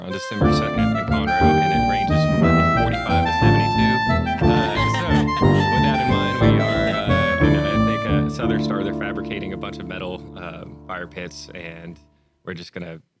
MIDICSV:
0, 0, Header, 1, 4, 480
1, 0, Start_track
1, 0, Key_signature, -1, "minor"
1, 0, Tempo, 334076
1, 589, Time_signature, 3, 2, 24, 8
1, 18921, End_track
2, 0, Start_track
2, 0, Title_t, "Bandoneon"
2, 0, Program_c, 0, 23
2, 153, Note_on_c, 0, 72, 66
2, 579, Note_off_c, 0, 72, 0
2, 632, Note_on_c, 0, 74, 66
2, 1106, Note_off_c, 0, 74, 0
2, 1121, Note_on_c, 0, 77, 65
2, 1321, Note_off_c, 0, 77, 0
2, 1358, Note_on_c, 0, 76, 63
2, 1455, Note_off_c, 0, 76, 0
2, 1592, Note_on_c, 0, 77, 69
2, 1691, Note_off_c, 0, 77, 0
2, 1826, Note_on_c, 0, 79, 81
2, 2949, Note_off_c, 0, 79, 0
2, 3021, Note_on_c, 0, 75, 71
2, 3451, Note_off_c, 0, 75, 0
2, 3493, Note_on_c, 0, 76, 80
2, 3972, Note_off_c, 0, 76, 0
2, 3975, Note_on_c, 0, 79, 79
2, 4076, Note_off_c, 0, 79, 0
2, 4211, Note_on_c, 0, 77, 72
2, 4420, Note_off_c, 0, 77, 0
2, 4440, Note_on_c, 0, 79, 78
2, 4654, Note_off_c, 0, 79, 0
2, 4679, Note_on_c, 0, 81, 90
2, 5881, Note_on_c, 0, 76, 74
2, 5905, Note_off_c, 0, 81, 0
2, 5984, Note_off_c, 0, 76, 0
2, 6123, Note_on_c, 0, 79, 72
2, 6227, Note_off_c, 0, 79, 0
2, 6360, Note_on_c, 0, 81, 82
2, 6689, Note_off_c, 0, 81, 0
2, 6725, Note_on_c, 0, 82, 76
2, 6828, Note_off_c, 0, 82, 0
2, 6847, Note_on_c, 0, 84, 83
2, 7061, Note_off_c, 0, 84, 0
2, 7088, Note_on_c, 0, 82, 75
2, 7192, Note_off_c, 0, 82, 0
2, 7328, Note_on_c, 0, 81, 74
2, 7432, Note_off_c, 0, 81, 0
2, 7580, Note_on_c, 0, 84, 81
2, 7787, Note_off_c, 0, 84, 0
2, 7807, Note_on_c, 0, 82, 81
2, 8040, Note_on_c, 0, 81, 87
2, 8041, Note_off_c, 0, 82, 0
2, 8475, Note_off_c, 0, 81, 0
2, 8529, Note_on_c, 0, 79, 75
2, 8758, Note_off_c, 0, 79, 0
2, 8759, Note_on_c, 0, 72, 74
2, 9190, Note_off_c, 0, 72, 0
2, 9223, Note_on_c, 0, 74, 81
2, 9328, Note_off_c, 0, 74, 0
2, 9467, Note_on_c, 0, 76, 80
2, 9904, Note_off_c, 0, 76, 0
2, 9948, Note_on_c, 0, 76, 71
2, 10051, Note_off_c, 0, 76, 0
2, 10194, Note_on_c, 0, 73, 74
2, 10670, Note_on_c, 0, 74, 74
2, 10672, Note_off_c, 0, 73, 0
2, 11565, Note_off_c, 0, 74, 0
2, 18921, End_track
3, 0, Start_track
3, 0, Title_t, "Grand piano"
3, 0, Program_c, 1, 0
3, 586, Note_on_c, 1, 50, 70
3, 588, Note_on_c, 1, 57, 51
3, 589, Note_on_c, 1, 38, 65
3, 592, Note_on_c, 1, 60, 52
3, 593, Note_on_c, 1, 65, 65
3, 791, Note_off_c, 1, 50, 0
3, 791, Note_off_c, 1, 57, 0
3, 792, Note_off_c, 1, 38, 0
3, 793, Note_off_c, 1, 60, 0
3, 793, Note_off_c, 1, 65, 0
3, 1075, Note_on_c, 1, 33, 43
3, 1075, Note_on_c, 1, 45, 44
3, 1274, Note_off_c, 1, 33, 0
3, 1274, Note_off_c, 1, 45, 0
3, 1550, Note_on_c, 1, 38, 48
3, 1550, Note_on_c, 1, 50, 45
3, 1752, Note_off_c, 1, 38, 0
3, 1752, Note_off_c, 1, 50, 0
3, 2024, Note_on_c, 1, 51, 70
3, 2025, Note_on_c, 1, 55, 53
3, 2026, Note_on_c, 1, 39, 70
3, 2028, Note_on_c, 1, 67, 67
3, 2029, Note_on_c, 1, 58, 53
3, 2229, Note_off_c, 1, 39, 0
3, 2229, Note_off_c, 1, 51, 0
3, 2229, Note_off_c, 1, 55, 0
3, 2230, Note_off_c, 1, 67, 0
3, 2231, Note_off_c, 1, 58, 0
3, 2499, Note_on_c, 1, 34, 44
3, 2501, Note_on_c, 1, 46, 47
3, 2705, Note_off_c, 1, 34, 0
3, 2706, Note_off_c, 1, 46, 0
3, 2988, Note_on_c, 1, 39, 46
3, 2989, Note_on_c, 1, 51, 51
3, 3190, Note_off_c, 1, 39, 0
3, 3190, Note_off_c, 1, 51, 0
3, 3283, Note_on_c, 1, 37, 42
3, 3345, Note_off_c, 1, 37, 0
3, 3359, Note_on_c, 1, 38, 49
3, 3411, Note_on_c, 1, 39, 58
3, 3413, Note_off_c, 1, 38, 0
3, 3466, Note_on_c, 1, 52, 73
3, 3467, Note_on_c, 1, 55, 57
3, 3469, Note_off_c, 1, 39, 0
3, 3470, Note_on_c, 1, 40, 73
3, 3470, Note_on_c, 1, 58, 55
3, 3476, Note_on_c, 1, 67, 70
3, 3667, Note_off_c, 1, 55, 0
3, 3669, Note_off_c, 1, 40, 0
3, 3669, Note_off_c, 1, 58, 0
3, 3670, Note_off_c, 1, 52, 0
3, 3672, Note_off_c, 1, 67, 0
3, 3945, Note_on_c, 1, 34, 49
3, 3947, Note_on_c, 1, 46, 49
3, 4146, Note_off_c, 1, 34, 0
3, 4147, Note_off_c, 1, 46, 0
3, 4429, Note_on_c, 1, 40, 49
3, 4430, Note_on_c, 1, 52, 48
3, 4626, Note_off_c, 1, 40, 0
3, 4627, Note_off_c, 1, 52, 0
3, 4903, Note_on_c, 1, 50, 59
3, 4905, Note_on_c, 1, 57, 56
3, 4906, Note_on_c, 1, 33, 70
3, 4909, Note_on_c, 1, 45, 70
3, 4909, Note_on_c, 1, 53, 54
3, 4910, Note_on_c, 1, 65, 67
3, 5103, Note_off_c, 1, 50, 0
3, 5104, Note_off_c, 1, 57, 0
3, 5105, Note_off_c, 1, 33, 0
3, 5106, Note_off_c, 1, 45, 0
3, 5106, Note_off_c, 1, 53, 0
3, 5107, Note_off_c, 1, 65, 0
3, 5385, Note_on_c, 1, 33, 47
3, 5385, Note_on_c, 1, 45, 46
3, 5584, Note_off_c, 1, 33, 0
3, 5584, Note_off_c, 1, 45, 0
3, 5859, Note_on_c, 1, 28, 43
3, 5862, Note_on_c, 1, 40, 43
3, 6062, Note_off_c, 1, 28, 0
3, 6063, Note_off_c, 1, 40, 0
3, 6335, Note_on_c, 1, 50, 67
3, 6338, Note_on_c, 1, 53, 53
3, 6339, Note_on_c, 1, 38, 71
3, 6340, Note_on_c, 1, 57, 54
3, 6340, Note_on_c, 1, 65, 66
3, 6542, Note_off_c, 1, 50, 0
3, 6543, Note_off_c, 1, 38, 0
3, 6543, Note_off_c, 1, 53, 0
3, 6544, Note_off_c, 1, 57, 0
3, 6544, Note_off_c, 1, 65, 0
3, 6827, Note_on_c, 1, 33, 45
3, 6830, Note_on_c, 1, 45, 43
3, 7028, Note_off_c, 1, 33, 0
3, 7030, Note_off_c, 1, 45, 0
3, 7311, Note_on_c, 1, 38, 46
3, 7312, Note_on_c, 1, 50, 44
3, 7511, Note_off_c, 1, 38, 0
3, 7512, Note_off_c, 1, 50, 0
3, 7786, Note_on_c, 1, 50, 63
3, 7786, Note_on_c, 1, 55, 60
3, 7789, Note_on_c, 1, 43, 74
3, 7790, Note_on_c, 1, 58, 54
3, 7792, Note_on_c, 1, 31, 73
3, 7795, Note_on_c, 1, 65, 67
3, 7986, Note_off_c, 1, 50, 0
3, 7986, Note_off_c, 1, 55, 0
3, 7988, Note_off_c, 1, 43, 0
3, 7988, Note_off_c, 1, 58, 0
3, 7989, Note_off_c, 1, 31, 0
3, 7990, Note_off_c, 1, 65, 0
3, 8271, Note_on_c, 1, 38, 48
3, 8275, Note_on_c, 1, 50, 48
3, 8466, Note_off_c, 1, 38, 0
3, 8468, Note_off_c, 1, 50, 0
3, 8742, Note_on_c, 1, 31, 51
3, 8745, Note_on_c, 1, 43, 48
3, 8939, Note_off_c, 1, 31, 0
3, 8940, Note_off_c, 1, 43, 0
3, 9207, Note_on_c, 1, 50, 65
3, 9210, Note_on_c, 1, 55, 59
3, 9211, Note_on_c, 1, 33, 79
3, 9211, Note_on_c, 1, 45, 71
3, 9212, Note_on_c, 1, 57, 60
3, 9214, Note_on_c, 1, 64, 74
3, 9410, Note_off_c, 1, 50, 0
3, 9411, Note_off_c, 1, 33, 0
3, 9411, Note_off_c, 1, 55, 0
3, 9412, Note_off_c, 1, 45, 0
3, 9412, Note_off_c, 1, 57, 0
3, 9413, Note_off_c, 1, 64, 0
3, 9685, Note_on_c, 1, 45, 48
3, 9689, Note_on_c, 1, 33, 51
3, 9888, Note_off_c, 1, 45, 0
3, 9890, Note_off_c, 1, 33, 0
3, 10161, Note_on_c, 1, 40, 48
3, 10162, Note_on_c, 1, 28, 48
3, 10364, Note_off_c, 1, 40, 0
3, 10365, Note_off_c, 1, 28, 0
3, 10632, Note_on_c, 1, 50, 69
3, 10639, Note_on_c, 1, 38, 71
3, 10639, Note_on_c, 1, 53, 58
3, 10642, Note_on_c, 1, 57, 53
3, 10643, Note_on_c, 1, 64, 69
3, 10842, Note_off_c, 1, 50, 0
3, 10843, Note_off_c, 1, 53, 0
3, 10844, Note_off_c, 1, 38, 0
3, 10845, Note_off_c, 1, 57, 0
3, 10845, Note_off_c, 1, 64, 0
3, 11115, Note_on_c, 1, 45, 45
3, 11117, Note_on_c, 1, 33, 44
3, 11323, Note_off_c, 1, 45, 0
3, 11324, Note_off_c, 1, 33, 0
3, 11613, Note_on_c, 1, 38, 46
3, 11615, Note_on_c, 1, 50, 45
3, 11815, Note_off_c, 1, 38, 0
3, 11816, Note_off_c, 1, 50, 0
3, 12099, Note_on_c, 1, 62, 41
3, 12100, Note_on_c, 1, 65, 50
3, 12102, Note_on_c, 1, 64, 43
3, 12104, Note_on_c, 1, 38, 44
3, 17061, Note_off_c, 1, 62, 0
3, 17061, Note_off_c, 1, 65, 0
3, 17062, Note_off_c, 1, 64, 0
3, 17063, Note_off_c, 1, 38, 0
3, 18921, End_track
4, 0, Start_track
4, 0, Title_t, "Double bass"
4, 0, Program_c, 2, 43
4, 585, Note_on_c, 2, 38, 73
4, 789, Note_off_c, 2, 38, 0
4, 1073, Note_on_c, 2, 33, 49
4, 1273, Note_off_c, 2, 33, 0
4, 1543, Note_on_c, 2, 38, 50
4, 1748, Note_off_c, 2, 38, 0
4, 2021, Note_on_c, 2, 39, 76
4, 2227, Note_off_c, 2, 39, 0
4, 2504, Note_on_c, 2, 34, 50
4, 2708, Note_off_c, 2, 34, 0
4, 2992, Note_on_c, 2, 39, 53
4, 3192, Note_off_c, 2, 39, 0
4, 3227, Note_on_c, 2, 38, 49
4, 3463, Note_off_c, 2, 38, 0
4, 3472, Note_on_c, 2, 40, 80
4, 3670, Note_off_c, 2, 40, 0
4, 3946, Note_on_c, 2, 34, 53
4, 4146, Note_off_c, 2, 34, 0
4, 4426, Note_on_c, 2, 40, 52
4, 4625, Note_off_c, 2, 40, 0
4, 4906, Note_on_c, 2, 33, 81
4, 5104, Note_off_c, 2, 33, 0
4, 5385, Note_on_c, 2, 33, 49
4, 5584, Note_off_c, 2, 33, 0
4, 5856, Note_on_c, 2, 28, 50
4, 6060, Note_off_c, 2, 28, 0
4, 6343, Note_on_c, 2, 38, 76
4, 6545, Note_off_c, 2, 38, 0
4, 6826, Note_on_c, 2, 33, 49
4, 7028, Note_off_c, 2, 33, 0
4, 7302, Note_on_c, 2, 38, 53
4, 7507, Note_off_c, 2, 38, 0
4, 7785, Note_on_c, 2, 31, 75
4, 7985, Note_off_c, 2, 31, 0
4, 8269, Note_on_c, 2, 38, 49
4, 8465, Note_off_c, 2, 38, 0
4, 8741, Note_on_c, 2, 31, 53
4, 8938, Note_off_c, 2, 31, 0
4, 9211, Note_on_c, 2, 33, 83
4, 9411, Note_off_c, 2, 33, 0
4, 9687, Note_on_c, 2, 33, 52
4, 9889, Note_off_c, 2, 33, 0
4, 10169, Note_on_c, 2, 28, 56
4, 10368, Note_off_c, 2, 28, 0
4, 10642, Note_on_c, 2, 38, 77
4, 10845, Note_off_c, 2, 38, 0
4, 11121, Note_on_c, 2, 33, 53
4, 11326, Note_off_c, 2, 33, 0
4, 11612, Note_on_c, 2, 38, 51
4, 11815, Note_off_c, 2, 38, 0
4, 12104, Note_on_c, 2, 38, 46
4, 12301, Note_off_c, 2, 38, 0
4, 18921, End_track
0, 0, End_of_file